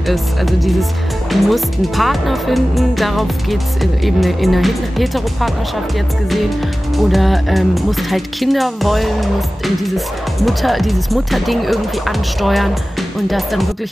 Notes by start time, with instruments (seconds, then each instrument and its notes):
Already playing: detuned saw bass A1, supersaw synth E3 A3 E4
0.06 closed hi-hat
0.17 detuned saw bass C2, closed hi-hat
0.27 open hi-hat
0.48 kick, closed hi-hat
0.59 detuned saw bass C2
0.69 snare, closed hi-hat
0.79 detuned saw bass E2, brass ensemble A3 E4 A4
0.89 closed hi-hat
1.10 brass ensemble A3 E4 A4, kick, open hi-hat, shaker
1.21 wobble bass A1
1.31 snare, clap, closed hi-hat
1.42 shaker
1.52 closed hi-hat
1.63 kick
1.73 closed hi-hat
1.84 brass ensemble A3 E4 A4, closed hi-hat
1.94 detuned saw bass A#1, kick, open hi-hat, shaker
2.14 wobble bass A1, supersaw synth C4, kick, closed hi-hat
2.35 closed hi-hat
2.46 brass ensemble A3 E4 A4
2.56 detuned saw bass C2, closed hi-hat
2.77 brass ensemble A3 E4 A4, kick, shaker
2.98 snare, clap, closed hi-hat
3.09 detuned saw bass A1
3.19 closed hi-hat
3.30 kick
3.39 closed hi-hat
3.50 detuned saw bass C2, closed hi-hat
3.60 open hi-hat
3.81 kick, closed hi-hat
3.92 detuned saw bass C2
4.02 closed hi-hat
4.13 detuned saw bass E2, brass ensemble A3 E4 A4
4.23 closed hi-hat
4.44 brass ensemble A3 E4 A4, shaker
4.55 detuned saw bass A1
4.64 snare, clap, closed hi-hat
4.75 detuned saw bass A1, shaker
4.85 closed hi-hat
4.96 kick
5.06 closed hi-hat
5.17 detuned saw bass A1, closed hi-hat
5.27 kick, open hi-hat, shaker
5.48 wobble bass A1, supersaw synth D4, kick, closed hi-hat
5.69 closed hi-hat
5.80 brass ensemble A3 E4 A4
5.89 detuned saw bass C2, closed hi-hat
6.10 brass ensemble A3 E4 A4, kick, shaker
6.31 snare, clap, closed hi-hat
6.42 detuned saw bass A1
6.52 closed hi-hat
6.63 kick
6.73 closed hi-hat
6.84 detuned saw bass C2, closed hi-hat
6.94 open hi-hat
7.14 kick, closed hi-hat
7.25 detuned saw bass C2
7.35 closed hi-hat
7.46 detuned saw bass E2, brass ensemble A3 E4 A4
7.56 closed hi-hat
7.77 kick, open hi-hat, shaker
7.88 detuned saw bass A1
7.98 snare, clap, closed hi-hat
8.09 shaker
8.19 closed hi-hat
8.39 closed hi-hat
8.51 closed hi-hat
8.60 open hi-hat, shaker
8.81 wobble bass A1, kick, closed hi-hat, crash, ride
9.02 wobble bass C2, closed hi-hat
9.23 closed hi-hat, ride
9.44 detuned saw bass C2, kick, shaker
9.64 snare, clap, closed hi-hat, ride
9.85 closed hi-hat
9.96 wobble bass A1
10.06 closed hi-hat, ride
10.17 closed hi-hat
10.27 kick, open hi-hat
10.38 shaker
10.48 kick, closed hi-hat, ride
10.69 closed hi-hat
10.80 detuned saw bass A1, kick
10.89 detuned saw bass A1, closed hi-hat, ride
11.00 detuned saw bass E1
11.10 shaker
11.31 snare, clap, closed hi-hat, ride
11.42 wobble bass A1
11.52 closed hi-hat
11.73 closed hi-hat, ride
11.84 wobble bass A1, closed hi-hat
11.94 open hi-hat, shaker
12.04 wobble bass C2
12.14 wobble bass A1, kick, closed hi-hat, ride
12.35 wobble bass C2, closed hi-hat
12.56 closed hi-hat, ride
12.77 detuned saw bass C2, kick, shaker
12.98 snare, clap, closed hi-hat, ride
13.19 closed hi-hat
13.30 wobble bass A1
13.39 closed hi-hat, ride
13.51 closed hi-hat
13.60 kick, open hi-hat